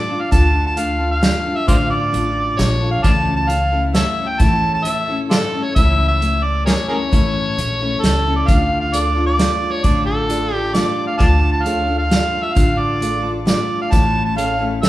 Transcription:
Already playing: D5
0.09 D4 F4 A4
0.21 F5
0.31 D2 D3 A3 D4 F4 A4 A5, kick, closed hi-hat
0.67 A5
0.76 A3 D4 F4 A4 F5, closed hi-hat
0.99 D4 F4 A4
1.11 F5
1.21 A3 D4 F4 A4, snare, closed hi-hat
1.45 D4 F4 A4
1.56 E5
1.67 A1 D3 A3 D4 F4 A4 C5 D5 F5, kick, closed hi-hat
1.90 D5
2.11 A1 A3 D4 F4 A4, closed hi-hat
2.57 A#1 A3 D4 F4 A4 C#5, snare, closed hi-hat
2.80 D4 F4 A4
2.91 F5
3.03 C#2 C#3 E3 A3 C#4 E4 A4 D5 F5 A5, kick, closed hi-hat
3.36 A5
3.49 A3 C#4 E4 A4 F5, closed hi-hat
3.72 A3 C#4 E4 A4
3.93 A3 C#4 E4 A4 C#5 E5, snare, closed hi-hat
4.28 G5
4.39 A2 C#3 E3 A3 C#4 E4 A4 A5, kick, closed hi-hat
4.74 A5
4.84 A3 C#4 E4 A4 E5, closed hi-hat
5.08 A3 C#4 E4 A4
5.30 A3 C#4 D4 E4 F4 A4, snare, closed hi-hat
5.53 A3 C#4 E4 A4
5.63 C#5
5.75 C#2 C#3 E3 A3 C#4 E4 A4 E5, kick, closed hi-hat
6.08 E5
6.20 A3 C#4 E4 A4, closed hi-hat
6.43 D5
6.66 A3 C#4 E4 G#4 A4 A#4 C#5, snare, closed hi-hat
6.88 A3 C#4 E4 G#4 A4 A#4 C#5
7.11 A2 C#3 E3 A3 C#4 E4 A4, kick, closed hi-hat
7.57 A#1 A3 C#4 E4 A4, closed hi-hat
7.81 A3 C#4 E4 A4
8.02 C#2 A3 C#4 E4 A4, snare, closed hi-hat
8.26 A3 C#4 E4 A4
8.36 D5
8.47 D2 D3 A3 D4 F4 A4 F5, kick, closed hi-hat
8.81 F5
8.93 A3 D4 F4 A4 D5, closed hi-hat
9.15 D4 F4 A4
9.26 D5
9.38 A3 D4 F4 A4 D5, snare, closed hi-hat
9.72 C#5
9.83 A1 D3 A3 D4 F4 A4 D5, kick, closed hi-hat
10.06 A4
10.28 A3 D4 F4 A4 D5, closed hi-hat
10.50 D4 F4 A4
10.55 G4
10.73 A3 D4 F4 A4 D5, snare, closed hi-hat
11.07 F5
11.18 D2 D3 A3 D4 F4 A4 D5 F5 A5, kick, closed hi-hat
11.52 A5
11.63 A3 D4 F4 A4 C#5 F5, closed hi-hat
11.86 D4 F4 A4
11.98 F5
12.10 A3 D4 F4 A4 D5, snare, closed hi-hat
12.43 E5
12.54 A1 D3 A3 D4 F4 A4 F5, kick, closed hi-hat
12.78 D5
13.00 A3 D4 F4 A4 D5, closed hi-hat
13.22 D4 F4 A4
13.46 A3 D4 F4 A4 D5, snare, closed hi-hat
13.82 F5
13.91 A1 A2 E3 A3 C#4 E4 A4 A5, kick, closed hi-hat
14.25 A5
14.35 A3 C#4 E4 A4 C#5 F5, closed hi-hat
14.59 A3 C#4 E4 A4
14.82 A3 C#4 E4 A4 C#5 E5, snare, closed hi-hat

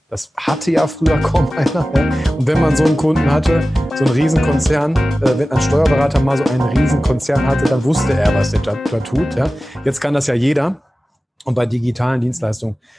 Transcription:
0.48 snare
0.77 snare
1.05 G#1 G#2 D#3 C4 F#4 A#4, kick, closed hi-hat
1.21 snare, closed hi-hat
1.35 A#3 C4, muted clean electric guitar stroke, kick, closed hi-hat
1.50 C4 F#4 A#4, closed hi-hat
1.65 muted clean electric guitar stroke, snare
1.80 F#3 A#3 C4, muted clean electric guitar stroke, muted picked electric bass stroke, closed hi-hat
1.94 D#2 G#2 D#3 C4 F#4 A#4, kick, closed hi-hat
2.09 F#3 A#3 C4, muted clean electric guitar stroke, snare, closed hi-hat
2.24 G#2 D#3, muted clean electric guitar stroke, kick, closed hi-hat
2.39 muted clean electric guitar stroke, closed hi-hat
2.54 C2 F#3 A#3 C4 F#4 A#4, closed hi-hat
2.70 A#3 C4 F#4 C5, closed hi-hat
2.85 G#2 D#3, snare
3.00 muted clean electric guitar stroke, muted picked electric bass stroke, closed hi-hat
3.15 D#2 F#3 A#3 C4 F#4 A#4, closed hi-hat
3.30 A#3 C4, muted clean electric guitar stroke, closed hi-hat
3.45 G#1 G#2 D#3 C4 F#4 C5, kick, closed hi-hat
3.61 snare, closed hi-hat
3.75 A#3 C4, muted clean electric guitar stroke, kick, closed hi-hat
3.90 C4 F#4 C5, closed hi-hat
4.06 snare
4.20 F#3 A#3 C4, muted clean electric guitar stroke, muted picked electric bass stroke, closed hi-hat
4.36 D#2 G#2 D#3 C4 F#4 C5, kick, closed hi-hat
4.50 F#3 A#3 C4, muted clean electric guitar stroke, snare, closed hi-hat
4.65 G#2 D#3, muted clean electric guitar stroke, kick, closed hi-hat
4.80 muted clean electric guitar stroke, closed hi-hat
4.95 G#1 F#3 A#3 C4 F#4 A#4, kick, closed hi-hat
5.11 A#3 C4, muted clean electric guitar stroke, closed hi-hat
5.25 G#2 D#3, muted clean electric guitar stroke, snare
5.41 muted clean electric guitar stroke, closed hi-hat
5.55 G#1 F#3 A#3 C4 F#4 A#4, closed hi-hat
5.70 F#1 A#3 C4, muted clean electric guitar stroke, closed hi-hat
5.85 G#1 G#2 D#3 C4 F#4 A#4, kick, closed hi-hat
6.01 closed hi-hat
6.15 A#3 C4, muted clean electric guitar stroke, kick, closed hi-hat
6.30 C4 F#4 A#4, closed hi-hat
6.46 snare
6.60 F#3 A#3 C4, muted clean electric guitar stroke, muted picked electric bass stroke, closed hi-hat
6.75 D#2 G#2 D#3 C4 F#4 A#4, kick, closed hi-hat
6.90 F#3 A#3 C4, muted clean electric guitar stroke, closed hi-hat
7.04 G#2 D#3, muted clean electric guitar stroke, kick, closed hi-hat
7.20 muted clean electric guitar stroke, closed hi-hat
7.35 B1 F#3 A#3 C4 F#4 A#4, closed hi-hat
7.50 A#3 C4 F#4 C5, closed hi-hat
7.65 G#2 D#3, snare
7.81 muted clean electric guitar stroke, closed hi-hat
7.94 C2 F#3 A#3 C4 F#4, closed hi-hat
7.99 A#4
8.10 F#1 A#3 C4, muted clean electric guitar stroke, closed hi-hat
8.25 G#1 G#2 D#3 C4 F#4 C5, kick, closed hi-hat
8.40 snare, closed hi-hat
8.55 A#3 C4, muted clean electric guitar stroke, kick, closed hi-hat
8.70 C4 F#4 C5, closed hi-hat
8.86 snare
9.00 F#3 A#3 C4, muted picked electric bass stroke, muted clean electric guitar stroke, closed hi-hat
9.15 D#2 G#2 D#3 C4 F#4 C5, kick, closed hi-hat
9.30 F#3 A#3 C4, muted clean electric guitar stroke, snare, closed hi-hat
9.45 G#2 D#3, muted clean electric guitar stroke, kick, snare
9.61 muted clean electric guitar stroke, snare
9.75 G#1 F#3 A#3 C4 F#4 A#4
9.90 A#3 C4 F#4 C5, snare
10.05 G#2 D#3, muted clean electric guitar stroke
10.20 muted clean electric guitar stroke, snare
10.35 G#1 F#3 A#3 C4 F#4 A#4, snare
10.49 F#1 A#3 C4, muted clean electric guitar stroke, snare

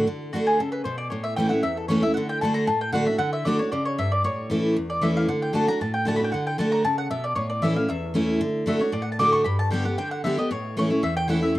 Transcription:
0.07 D3
0.33 D3 A3 D4 F#4
0.47 G#4
0.60 C#3 A4
0.72 B4
0.84 B2 C5
0.98 D5
1.10 A2 C#5
1.24 E5
1.36 E3 A3 C#4 E4 G5
1.49 C#4 E4 F#5
1.63 E2 E5
1.77 A4
1.88 E3 A3 C#4 E4 C#5
2.03 C#4 E4 E5
2.14 D3 F#5
2.29 G5
2.41 D3 A3 D4 F#4 A5
2.54 A#5
2.67 A2 A5
2.81 G5
2.92 D3 A3 D4 F#4 F#5
3.06 D4 F#4 E5
3.18 D3 F#5
3.33 E5
3.45 D3 A3 D4 F#4 D5
3.59 D4 F#4 C#5
3.72 C#3 D5
3.85 C#5
3.98 G2 E5
4.12 D5
4.24 A2 C#5
4.50 E3 A3 C#4 E4
4.76 E2
4.90 D5
5.01 E3 A3 C#4 E4 E5
5.17 F5
5.28 D3 F#5
5.42 G5
5.53 D3 A3 D4 F#4 A5
5.67 D4 F#4 A#5
5.81 A2 A5
5.94 G5
6.05 D3 A3 D4 F#4 A5
6.16 F#4 B5
6.22 D4 G5
6.32 D3 F#5
6.47 G5
6.58 D3 A3 D4 F#4 A5
6.72 A#5
6.85 C#3 A5
6.98 F#5
7.11 B2 E5
7.24 D5
7.35 A2 C#5
7.50 D5
7.62 E3 A3 C#4 E4 E5
7.76 C#4 E4 F5
7.89 E2 E5
8.14 E3 A3 C#4 E4
8.41 D3
8.66 D3 A3 D4 F#4 E5
8.79 D4 F#4 C#5
8.92 A2 D5
9.02 F#5
9.12 A5
9.19 D3 A3 D4 F#4 D6
9.32 C#6
9.44 G2 B5
9.59 A5
9.71 D3 G3 B3 G4 G5
9.85 B3 G4 F#5
9.98 D3 G5
10.11 F#5
10.24 D3 G3 B3 G4 E5
10.38 B3 G4 D#5
10.51 A2 C#5
10.77 E3 A3 C#4 E4 C#5
10.90 C#4 E4
11.03 E2 E5
11.17 G5
11.28 E3 A3 C#4 E4 F#5
11.41 C#4 E4 E5
11.55 A2

